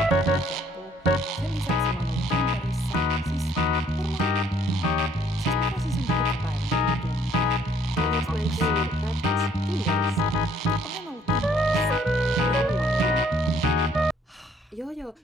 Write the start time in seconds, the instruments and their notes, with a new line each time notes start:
Already playing: clarinet E5
0.11 fingered electric bass F#1, transistor combo organ C#4 F#4 A#4, clarinet C#5, high conga, long guiro
0.26 fingered electric bass F#1, transistor combo organ C#4 F#4 A#4, clarinet C#5, high conga, long guiro
1.06 fingered electric bass F#1, transistor combo organ C#4 F#4 A#4, clarinet C#5, high conga, long guiro
1.37 fingered electric bass G#1, high conga, long guiro
1.69 fingered electric bass B1, transistor combo organ D#4 G#4 B4, high conga, short guiro
1.84 short guiro
2.00 fingered electric bass B1, high conga, long guiro
2.16 high conga
2.30 fingered electric bass B1, transistor combo organ D#4 G#4 B4, high conga, short guiro
2.47 short guiro
2.63 fingered electric bass B1, high conga, long guiro
2.93 fingered electric bass D#2, transistor combo organ D#4 F#4 B4, high conga, short guiro
3.10 short guiro
3.25 fingered electric bass D#2, high conga, long guiro
3.56 fingered electric bass D#2, transistor combo organ D#4 F#4 B4, high conga, short guiro
3.73 short guiro
3.88 fingered electric bass D#2, high conga, long guiro
4.19 fingered electric bass G2, transistor combo organ D#4 G4 A#4, high conga, short guiro
4.36 short guiro
4.51 fingered electric bass G2, high conga, long guiro
4.68 high conga
4.82 fingered electric bass D#2, transistor combo organ D#4 G4 C#5, high conga, short guiro
4.98 short guiro
5.14 fingered electric bass G#1, high conga, long guiro
5.45 fingered electric bass B1, transistor combo organ D#4 G#4 B4, high conga, short guiro
5.62 short guiro
5.76 fingered electric bass B1, high conga, long guiro
5.93 high conga
6.08 fingered electric bass B1, transistor combo organ D#4 G#4 B4, high conga, short guiro
6.25 short guiro
6.40 fingered electric bass G#1, high conga, long guiro
6.71 fingered electric bass B1, transistor combo organ D#4 G#4 A#4, high conga, short guiro
6.87 high conga, short guiro
7.03 fingered electric bass B1, high conga, long guiro
7.33 fingered electric bass B1, transistor combo organ D#4 G#4 B4, high conga, short guiro
7.50 short guiro
7.65 fingered electric bass B1, high conga, long guiro
7.97 fingered electric bass D#2, transistor combo organ D#4 F#4 B4, high conga, short guiro
8.13 short guiro
8.28 fingered electric bass D#2, high conga, long guiro
8.45 high conga
8.60 fingered electric bass D#2, transistor combo organ D#4 F#4 B4, high conga, short guiro
8.76 short guiro
8.91 fingered electric bass D#2, high conga, long guiro
9.24 fingered electric bass G2, transistor combo organ D#4 G4 A#4, high conga, short guiro
9.39 short guiro
9.54 fingered electric bass G2, high conga, long guiro
9.86 fingered electric bass G2, transistor combo organ D#4 G4 A#4, high conga, short guiro
10.02 short guiro
10.17 fingered electric bass G#1, transistor combo organ D#4 G#4 B4, high conga, long guiro
10.33 fingered electric bass G#1, transistor combo organ D#4 G#4 B4, high conga, long guiro
10.65 fingered electric bass G#1, transistor combo organ D#4 G#4 B4, high conga, long guiro
11.28 fingered electric bass G#1, transistor combo organ D#4 G#4 B4, high conga, long guiro
11.43 fingered electric bass G#1, clarinet D#5, high conga, long guiro
11.74 transistor combo organ D#4 G#4 B4, high conga, short guiro
11.91 clarinet B4, short guiro
12.05 fingered electric bass B1, clarinet B4, high conga, long guiro
12.37 fingered electric bass B1, transistor combo organ D#4 G#4 B4, high conga, short guiro
12.53 clarinet C#5, short guiro
12.68 fingered electric bass B1, clarinet D#5, high conga, long guiro
13.00 transistor combo organ D#4 F#4 B4, high conga, short guiro
13.16 short guiro
13.31 fingered electric bass D#2, high conga, long guiro
13.47 high conga
13.63 fingered electric bass D#2, transistor combo organ D#4 F#4 G#4, high conga, low conga, short guiro
13.78 short guiro
13.95 fingered electric bass D#2, clarinet D#5, high conga, long guiro